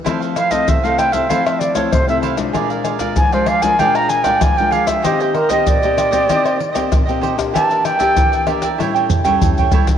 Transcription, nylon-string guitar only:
\new Staff \with { instrumentName = "Nylon-string guitar" } { \time 4/4 \key f \major \tempo 4 = 96 << { <a c' e'>8 r16 <a c' e'>8 <a c' e'>8 <a c' e'>16 <a c' e'>8. <a c' e'>8 <a c' e'>8 <aes d' f'>16~ | <aes d' f'>8. <aes d' f'>8 <aes d' f'>8 <aes d' f'>16 <aes d' f'>8. <aes d' f'>8 <aes d' f'>8. | <bes c' g'>8 r16 <bes c' g'>8 <bes c' g'>8 <bes c' g'>16 <bes c' g'>8 r16 <bes c' g'>8 <bes c' g'>8 <bes d' g'>16~ | <bes d' g'>8. <bes d' g'>8. <bes d' g'>16 r16 <g cis' e'>8 r16 <g cis' e'>8. <g cis' e'>16 r16 | } \\ { f4 c4 f4 c4 | bes,4 f4 bes,4 f4 | ees4 bes,4 ees4 bes,4 | e4 e4 a,4 e4 | } >> }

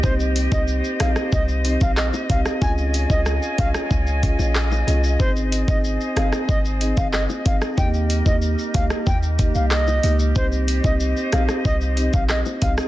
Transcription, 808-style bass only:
\new Staff \with { instrumentName = "808-style bass" } { \clef bass \time 4/4 \key c \phrygian \tempo 4 = 93 c,8. c,8 r16 bes,,16 r16 c,8. bes,,8 r16 c,16 r16 | des,8. des,8 r16 c,16 r16 des,8. bes,,8. c,8 | aes,,8. aes,,8 r16 g,,16 r16 aes,,8. g,,8 r16 aes,,16 r16 | ees,8. ees,8 r16 des,16 r16 ees,8. c,8. des,8 |
c,8. c,8 r16 bes,,16 r16 c,8. bes,,8 r16 c,16 r16 | }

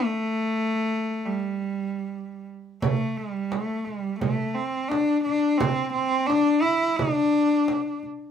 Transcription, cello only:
\new Staff \with { instrumentName = "Cello" } { \time 4/4 \tempo 4 = 86 a4.~ a16 g4.~ g16 r8 | a8 g8 a8 g8 a8 c'8 d'8 d'8 | c'8 c'8 d'8 e'8 d'4. r8 | }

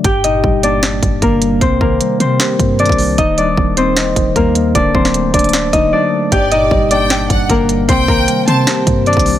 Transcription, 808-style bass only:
\new Staff \with { instrumentName = "808-style bass" } { \clef bass \time 4/4 \key g \minor \tempo 4 = 153 g,,4 g,,4. g,,8 g,,4 | c,8 c,8 r8 c8 r8 g,8. c,8. | ees,,4 ees,,4. ees,,8 ees,4 | d,,8 d,,4 d,,4 d,,8 r4 |
g,,4 g,,4. g,,8 g,,4 | c,8 c,8 r8 c8 r8 g,8. c,8. | }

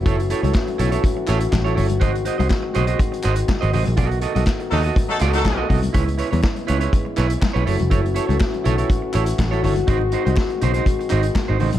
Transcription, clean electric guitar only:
\new Staff \with { instrumentName = "Clean electric guitar" } { \time 4/4 \key fis \dorian \tempo 4 = 122 <e' a' cis''>16 r16 <e' a' cis''>16 <e' a' cis''>16 r8 <e' a' cis''>16 <e' a' cis''>16 r8 <e' a' cis''>16 r8 <e' a' cis''>16 <e' a' cis''>16 r16 | <fis' bis' dis''>16 r16 <fis' bis' dis''>16 <fis' bis' dis''>16 r8 <fis' bis' dis''>16 <fis' bis' dis''>16 r8 <fis' bis' dis''>16 r8 <fis' bis' dis''>16 <fis' bis' dis''>16 r16 | <fis' a' dis''>8 <fis' a' dis''>16 <fis' a' dis''>16 r8 <fis' a' dis''>16 <fis' a' dis''>16 r8 <fis' a' dis''>8 r16 <fis' a' dis''>16 <fis' a' dis''>16 r16 | <e' b' cis''>16 r16 <e' b' cis''>16 <e' b' cis''>16 r8 <e' b' cis''>16 <e' b' cis''>16 r8 <e' b' cis''>16 r8 <e' b' cis''>16 <e' a' cis''>16 r16 |
<e' a' cis''>16 r16 <e' a' cis''>16 <e' a' cis''>16 r8 <e' a' cis''>16 <e' a' cis''>16 r8 <e' a' cis''>16 r8 <e' a' cis''>16 <e' a' cis''>16 r16 | <dis' fis' bis'>16 r16 <dis' fis' bis'>16 <dis' fis' bis'>16 r8 <dis' fis' bis'>16 <dis' fis' bis'>16 r8 <dis' fis' bis'>16 r8 <dis' fis' bis'>16 <dis' fis' bis'>16 r16 | }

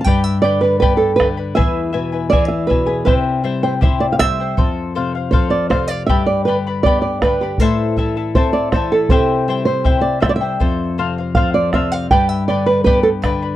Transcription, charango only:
\new Staff \with { instrumentName = "Charango" } { \time 2/4 \key c \major \tempo 4 = 80 <g' b' d'' g'' b''>8 <b' d'' g'' b''>16 <b' d'' b''>16 <g' b' d'' g'' b''>8 <b' d'' g'' b''>16 <b' d'' b''>16 | <e' gis' b' e'' gis''>8 <e' b' e'' gis''>16 <e' b' gis''>16 <e' gis' b' e'' gis''>8 <e' b' e'' gis''>16 <e' b' gis''>16 | <e' g' c'' e'' g''>8 <e' c'' e'' g''>16 <e' c'' g''>16 <e' g' c'' e'' g''>8 <e' c'' e'' g''>16 <e' c'' g''>16 | <a' c''>8 <a' c'' f''>16 <c'' f''>16 <a' c'' f''>8 <a' c'' f''>16 <c'' f''>16 |
<g' b' d'' g'' b''>8 <b' d'' g'' b''>16 <b' d'' b''>16 <g' b' d'' g'' b''>8 <b' d'' g'' b''>16 <b' d'' b''>16 | <e' a' c'' e'' a''>8 <e' a' e'' a''>16 <e' a' a''>16 <e' a' c'' e'' a''>8 <e' a' e'' a''>16 <e' a' a''>16 | <e' g' c'' e'' g''>8 <e' c'' e'' g''>16 <e' c'' g''>16 <e' g' c'' e'' g''>8 <e' c'' e'' g''>16 <e' c'' g''>16 | <a' c''>8 <a' c'' f''>16 <c'' f''>16 <a' c'' f''>8 <a' c'' f''>16 <c'' f''>16 |
<g' b' d'' g'' b''>8 <b' d'' g'' b''>16 <b' d'' b''>16 <g' b' d'' g'' b''>8 <b' d'' g'' b''>16 <b' d'' b''>16 | }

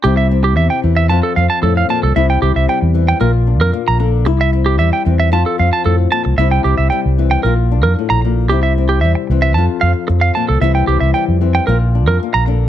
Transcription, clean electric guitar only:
\new Staff \with { instrumentName = "Clean electric guitar" } { \time 4/4 \key c \mixolydian \tempo 4 = 113 g'16 e''16 r16 g'16 e''16 g''16 r16 e''16 a''16 a'16 f''16 a''16 a'16 f''16 a''16 a'16 | e''16 g''16 g'16 e''16 g''16 r8 g''16 bes'16 r8 bes'16 r16 bes''16 r8 | r16 e''16 r16 g'16 e''16 g''16 r16 e''16 a''16 a'16 f''16 a''16 a'16 r16 a''16 r16 | e''16 g''16 g'16 e''16 g''16 r8 g''16 bes'16 r8 bes'16 r16 bes''16 r8 |
g'16 e''16 r16 g'16 e''16 r8 e''16 a''16 r16 f''16 r8 f''16 a''16 a'16 | e''16 g''16 g'16 e''16 g''16 r8 g''16 bes'16 r8 bes'16 r16 bes''16 r8 | }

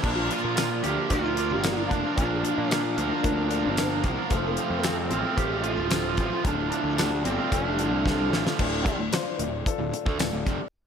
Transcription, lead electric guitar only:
\new Staff \with { instrumentName = "Lead electric guitar" } { \time 4/4 \key d \minor \tempo 4 = 112 d'8 f'8 f'8 g'8 f'4 r8 d'8 | d'2.~ d'8 r8 | r4 c'8 c'8 g'8 f'4. | d'8 d'8 d'8 c'8 d'4. r8 |
r1 | }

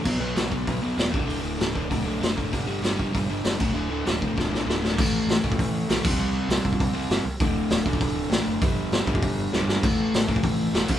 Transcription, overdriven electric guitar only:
\new Staff \with { instrumentName = "Overdriven electric guitar" } { \clef bass \time 4/4 \key d \major \tempo 4 = 197 <b, fis b>8 <b, fis b>8 <b, fis b>8 <b, fis b>8 <b, fis b>8 <b, fis b>8 <b, fis b>8 <d, a, d>8 | <d, a, d>8 <d, a, d>8 <d, a, d>8 <d, a, d>8 <d, a, d>8 <d, a, d>8 <d, a, d>8 <d, a, d>8 | <g, d g>8 <g, d g>8 <g, d g>8 <g, d g>8 <g, d g>8 <g, d g>8 <g, d g>8 <d, a, d>8 | <d, a, d>8 <d, a, d>8 <d, a, d>8 <d, a, d>8 <d, a, d>8 <d, a, d>8 <d, a, d>8 <d, a, d>8 |
<a, e a>4. <a, e a>4. <a, e a>8 <c g c'>8~ | <c g c'>4 <c g c'>4. <c g c'>4 r8 | <d, a, d>4. <d, a, d>4. <d, a, d>4 | <g, d g>4. <g, d g>4. <g, d g>4 |
<a, e a>4. <a, e a>4. <a, e a>8 <c g c'>8 | }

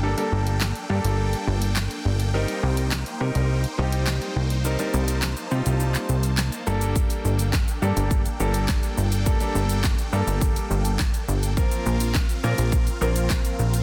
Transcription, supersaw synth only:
\new Staff \with { instrumentName = "Supersaw synth" } { \time 4/4 \key g \minor \tempo 4 = 104 << { g''1~ | g''1 | a''2.~ a''8 g''8~ | g''1~ |
g''1 | f''1 | } \\ { <bes d' a'>1 | <ees' c''>1~ | <ees' c''>2.~ <ees' c''>8 <d' a'>8~ | <d' a'>1~ |
<d' a'>1 | <c' f'>1 | } >> }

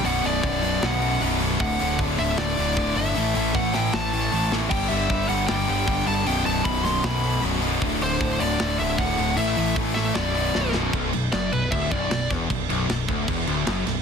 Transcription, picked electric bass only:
\new Staff \with { instrumentName = "Picked electric bass" } { \clef bass \time 4/4 \key b \minor \tempo 4 = 154 b,,,8 b,,,8 b,,,4 b,,4 b,,,4 | d,,8 d,,8 d,,8 d,,8 r8 d,,8 d,,8 g,,8 | a,,8 a,,8 a,,4 a,,4 a,,4 | g,,8 g,,8 g,,8 g,,8 g,,8 g,,8 g,,8 g,,8 |
b,,,8 b,,,8 b,,,4 b,,4 b,,,4 | d,,8 d,,8 d,,8 d,,8 d,,8 d,,8 d,,8 d,,8 | a,,8 a,,8 a,,4 b,,,4 b,,,4 | b,,,8 b,,,8 fis,,8 b,,,8 d,,8 b,,,8 b,,,8 e,,8 |
b,,,8 b,,,8 b,,,8 d,,8 e,,8 d,,8 fis,,8 b,,,8 | }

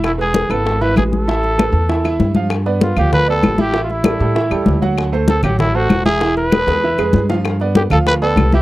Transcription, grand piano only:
\new Staff \with { instrumentName = "Grand piano" } { \time 4/4 \key a \minor \tempo 4 = 194 <e e' e''>8 <gis gis' b'>4 <b e' b'>4 <e e' e''>8 <gis gis' b'>4 | <e e' e''>4 <a a' b'>4 <e e' e''>8 <e e' e''>4 <f f' f''>8 | r8 <b b' d''>4 <f f' f''>4 <b b' d''>4 <e e' e''>8 | <e e' e''>4 <g g' a'>8 <g g' a'>8 <e e' e''>8 <g g' a'>4 <fis fis' fis''>8~ |
<fis fis' fis''>8 <a a' c''>4 <fis fis' fis''>4 <a a' c''>4 <e e' e''>8 | <e e' e''>4 <gis gis' b'>8 <gis gis' b'>8 <e e' e''>8 <gis gis' b'>4 <f f' f''>8~ | <f f' f''>8 <b b' d''>4 <f f' f''>4 <b b' d''>4 <e e' e''>8 | }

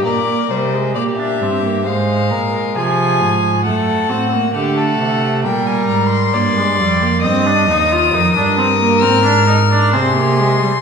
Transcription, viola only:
\new Staff \with { instrumentName = "Viola" } { \time 4/4 \key c \phrygian \tempo 4 = 67 bes8 g16 aes16 bes16 d'16 c'16 bes16 aes4 f4 | a8 c'16 bes16 a4 g4 bes16 aes16 g16 bes16 | \key ees \major c'16 d'16 ees'16 f'16 ees'16 d'16 c'16 bes16 c'16 d'16 ees'16 d'16 c'16 bes16 aes16 g16 | }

